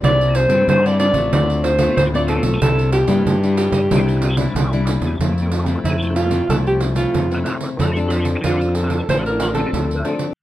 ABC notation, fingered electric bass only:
X:1
M:4/4
L:1/16
Q:1/4=93
K:F
V:1 name="Fingered electric bass" clef=bass
C,,3 G,, G,,3 A,,, D,,4 D,,3 =B,,, | C,,3 G,, G,,3 G,, C,,4 C,,3 E,, | F,,4 F,,4 C,,4 F,,2 z2 | F,,4 F,,4 A,,,4 D,,2 z2 |]